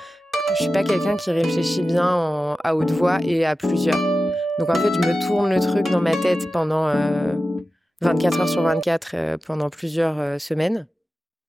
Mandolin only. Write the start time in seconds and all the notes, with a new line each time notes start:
Already playing: C#5
0.34 D5
0.47 E5
0.89 D5
1.44 B4
3.92 D5
4.75 E5
5.02 F#5
5.85 C#5
6.13 C#5
8.32 D5